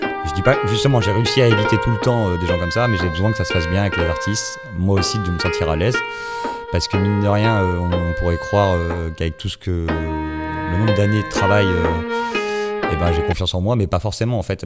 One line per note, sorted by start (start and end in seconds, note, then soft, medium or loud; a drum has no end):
0.00 0.98 D#4 medium
0.00 0.59 G4 medium
0.00 0.56 G4 medium
0.04 frame drum medium
0.04 darbuka dum medium
0.45 1.01 A#4 medium
0.53 1.25 G#4 medium
0.53 1.04 G#4 medium
1.01 1.50 A#4 medium
1.01 1.27 A#4 medium
1.25 2.47 G#4 medium
1.25 1.52 G#4 medium
1.51 1.64 A#4 loud
1.51 1.65 A#4 medium
1.51 darbuka tek medium
1.51 frame drum medium
1.57 2.48 C5 medium
1.65 2.78 A#4 medium
1.65 2.52 A#4 medium
2.02 darbuka tek medium
2.02 frame drum medium
2.49 3.54 C5 medium
2.49 3.23 C5 medium
2.99 darbuka dum medium
2.99 frame drum medium
3.24 3.94 C5 medium
3.50 3.92 A#4 medium
3.92 5.05 A#4 medium
3.98 4.68 C5 medium
3.98 5.05 C5 medium
3.98 darbuka tek medium
3.98 frame drum medium
4.97 5.47 G4 medium
4.97 5.51 G4 medium
4.97 frame drum medium
4.97 darbuka dum medium
5.39 5.94 A#4 medium
5.45 6.66 G#4 medium
5.45 5.94 G#4 medium
5.45 darbuka ka soft
5.93 6.67 A#4 medium
5.93 7.07 A#4 medium
5.93 darbuka ka soft
6.44 darbuka tek medium
6.44 frame drum medium
6.67 7.92 A#4 medium
6.93 8.15 G#4 medium
6.93 darbuka tek medium
6.93 frame drum medium
7.44 8.57 A#4 medium
7.67 darbuka ka soft
7.90 9.38 C5 medium
7.90 9.35 C5 medium
7.90 darbuka dum medium
7.90 frame drum medium
8.90 darbuka tek medium
8.90 frame drum medium
9.40 darbuka ka soft
9.87 11.38 D#3 medium
9.87 10.85 D#4 medium
9.87 11.33 D#4 medium
9.87 frame drum medium
9.87 darbuka dum medium
10.83 11.33 C5 medium
10.87 11.93 C5 loud
10.87 darbuka ka soft
11.34 12.35 A#3 medium
11.34 12.04 A#4 medium
11.34 12.51 A#4 loud
11.34 darbuka tek medium
11.34 frame drum medium
11.84 darbuka tek medium
11.84 frame drum medium
12.08 12.31 A#4 medium
12.33 12.83 G#3 medium
12.33 12.83 G#4 medium
12.33 12.89 G#4 loud
12.81 13.08 G3 medium
12.81 13.10 G4 medium
12.81 13.12 G4 medium
12.81 frame drum medium
12.81 darbuka dum medium
13.06 13.32 G#3 medium
13.06 13.30 G#4 medium
13.06 13.32 G#4 medium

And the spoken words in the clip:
je dis pas, justement, j'ai réussi à éviter tout le temps euh, des gens comme ça, mais j'ai besoin que ça se fasse bien avec les artistes, moi aussi de me sentir à l'aise. Parce que mine de rien, on pourrait croire qu'avec tout ce que. le nombre d'années de travail, euh, eh ben, j'ai confiance en moi, mais pas forcément en fait.